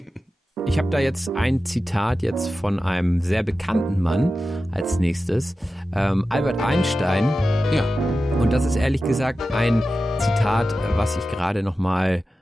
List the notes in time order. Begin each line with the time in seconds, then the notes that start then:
0.57 G3 D4 F4 A#4
0.68 F2
1.27 G3 D4 F4 G4
1.38 F2
2.09 F2
2.31 B3 D#4 F4 C#5
2.79 F2
3.50 F2
3.74 A#3 D#4 G4 C5
4.08 A#3 D#4 G4 D#5
4.21 F2
4.80 A3 D#4 F4 C5
4.91 F2
5.62 F2
5.97 A#1
6.33 A#3 D4 A4 C5
6.57 F3 C4 D4 A4
6.68 F1 A3 D4 F4 C5
7.06 C4 F4 A4 D5
7.38 G#1 A#3 D#4 F#4 C#5
7.63 G#3 D#4 F#4 B4
7.97 D#3 F3 B3 C#4 D#4 F4 G#4
8.09 C#2
8.31 D#3 B3 C#4 F4
8.79 D#2
9.01 D#3 A#3 D4 G4
9.38 G3 D4 D#4 A#4, muted upright bass stroke
9.50 A#1 A#3 D#4 G4 D5
9.81 G4 D5 D#5
9.85 A#3
10.19 G#1 D#4 A#4 C5 F5
10.43 F#3 C4 D#4 A#4
10.77 A1 A#3 D#4 F#4 C5
10.90 D#2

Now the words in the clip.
ich habe da jetzt ein Zitat jetzt von einem sehr bekannten Mann als nächstes, ähm, Albert Einstein. Ja. Und das ist ehrlich gesagt ein Zitat, äh, was ich gerade noch mal